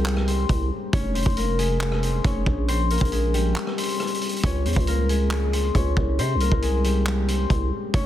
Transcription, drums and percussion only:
0.06 clap, closed hi-hat
0.16 cross-stick
0.28 closed hi-hat
0.49 kick, closed hi-hat
0.93 kick, closed hi-hat
1.15 closed hi-hat
1.22 kick, closed hi-hat
1.30 closed hi-hat
1.37 closed hi-hat
1.59 closed hi-hat
1.81 clap, closed hi-hat
1.92 cross-stick
2.03 closed hi-hat
2.25 kick, cross-stick, closed hi-hat
2.46 kick
2.68 closed hi-hat
2.90 closed hi-hat
2.98 kick, closed hi-hat
3.05 closed hi-hat
3.12 closed hi-hat
3.34 closed hi-hat
3.56 clap, closed hi-hat
3.67 cross-stick
3.78 closed hi-hat
3.83 closed hi-hat
3.89 closed hi-hat
3.94 closed hi-hat
4.00 cross-stick, closed hi-hat
4.07 closed hi-hat
4.14 closed hi-hat
4.21 closed hi-hat, open hi-hat
4.29 closed hi-hat
4.36 closed hi-hat
4.44 kick, closed hi-hat
4.65 closed hi-hat
4.73 kick, closed hi-hat
4.80 closed hi-hat
4.87 closed hi-hat
5.09 closed hi-hat
5.31 clap, closed hi-hat
5.53 closed hi-hat
5.75 kick, closed hi-hat
5.97 kick
6.19 closed hi-hat
6.40 closed hi-hat
6.52 kick
6.62 closed hi-hat
6.84 closed hi-hat
7.06 clap, closed hi-hat
7.28 closed hi-hat
7.50 kick, closed hi-hat
7.94 kick, closed hi-hat

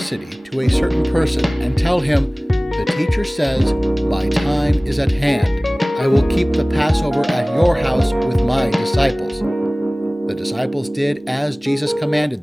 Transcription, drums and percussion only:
0.32 closed hi-hat
0.52 closed hi-hat
0.67 kick, closed hi-hat
0.90 snare, closed hi-hat
1.04 closed hi-hat
1.28 closed hi-hat
1.39 closed hi-hat
1.44 snare
1.62 closed hi-hat
1.77 kick, closed hi-hat
1.99 closed hi-hat
2.14 kick, closed hi-hat
2.37 closed hi-hat
2.50 kick, closed hi-hat
2.73 closed hi-hat
2.87 snare, closed hi-hat
3.09 kick
3.24 closed hi-hat
3.45 closed hi-hat
3.60 kick, closed hi-hat
3.83 closed hi-hat
3.97 closed hi-hat
4.21 closed hi-hat
4.32 closed hi-hat
4.37 snare
4.54 closed hi-hat
4.69 kick, closed hi-hat
4.92 closed hi-hat
5.07 kick, closed hi-hat
5.29 closed hi-hat
5.42 kick, closed hi-hat
5.66 closed hi-hat
5.80 snare, closed hi-hat
6.16 kick, closed hi-hat
6.37 closed hi-hat
6.54 closed hi-hat
6.75 snare
6.89 kick, closed hi-hat
7.13 closed hi-hat
7.24 closed hi-hat
7.29 snare
7.47 closed hi-hat
7.62 kick, closed hi-hat
7.84 closed hi-hat
8.00 kick, closed hi-hat
8.22 closed hi-hat
8.35 kick, closed hi-hat
8.58 closed hi-hat
8.72 snare, closed hi-hat
8.94 kick, closed hi-hat
9.09 closed hi-hat
9.29 closed hi-hat

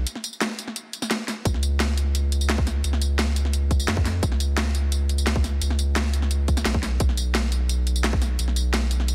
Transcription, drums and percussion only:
0.07 closed hi-hat, tambourine
0.15 snare
0.24 closed hi-hat, tambourine
0.33 tambourine
0.41 snare, closed hi-hat, tambourine
0.59 closed hi-hat, tambourine
0.68 snare
0.76 closed hi-hat, tambourine
0.93 closed hi-hat, tambourine
1.02 snare, tambourine
1.11 snare, closed hi-hat, tambourine
1.28 snare, open hi-hat, tambourine
1.45 kick, closed hi-hat, tambourine
1.54 snare
1.63 closed hi-hat, tambourine
1.80 snare, closed hi-hat, tambourine
1.98 closed hi-hat, tambourine
2.15 closed hi-hat, tambourine
2.32 closed hi-hat, tambourine
2.41 tambourine
2.50 snare, closed hi-hat, tambourine
2.58 kick
2.67 snare, open hi-hat, tambourine
2.84 closed hi-hat, tambourine
2.93 snare
3.02 closed hi-hat, tambourine
3.19 snare, closed hi-hat, tambourine
3.36 closed hi-hat, tambourine
3.45 snare
3.53 closed hi-hat, tambourine
3.71 kick, closed hi-hat, tambourine
3.80 tambourine
3.88 snare, closed hi-hat, tambourine
3.97 kick
4.05 snare, open hi-hat, tambourine
4.23 kick, closed hi-hat, tambourine
4.32 snare
4.40 closed hi-hat, tambourine
4.57 snare, closed hi-hat, tambourine
4.75 closed hi-hat, tambourine
4.92 closed hi-hat, tambourine
5.09 closed hi-hat, tambourine
5.18 tambourine
5.27 snare, closed hi-hat, tambourine
5.36 kick
5.44 snare, open hi-hat, tambourine
5.62 closed hi-hat, tambourine
5.70 snare
5.79 closed hi-hat, tambourine
5.96 snare, closed hi-hat, tambourine
6.14 closed hi-hat, tambourine
6.22 snare
6.31 closed hi-hat, tambourine
6.48 kick, closed hi-hat, tambourine
6.57 snare, tambourine
6.65 snare, closed hi-hat, tambourine
6.74 kick
6.83 snare, open hi-hat, tambourine
7.00 kick, closed hi-hat, tambourine
7.09 snare
7.17 closed hi-hat, tambourine
7.35 snare, closed hi-hat, tambourine
7.52 closed hi-hat, tambourine
7.69 closed hi-hat, tambourine
7.87 closed hi-hat, tambourine
7.96 tambourine
8.04 snare, closed hi-hat, tambourine
8.13 kick
8.22 snare, open hi-hat, tambourine
8.39 closed hi-hat, tambourine
8.48 snare
8.56 closed hi-hat, tambourine
8.74 snare, closed hi-hat, tambourine
8.91 closed hi-hat, tambourine
9.00 snare
9.08 closed hi-hat, tambourine

